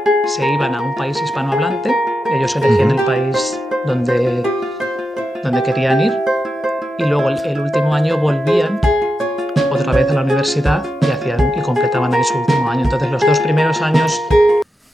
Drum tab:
SH |----------------|----------------|----------------|x-xxx-xxx-xxx-x-|
SD |----------------|----------------|----------------|----o-------o---|
BD |----------------|----------------|----------------|o-----o---o---o-|

SH |x-x-x-x-x-x-x-xx|
SD |----o-------o---|
BD |------o-------o-|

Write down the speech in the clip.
se iban a un país hispanohablante, ellos elegían el país donde, donde querían ir y luego el, último año volvían otra vez a la universidad y hacían y completaban ahí su último año. Entonces los dos primeros años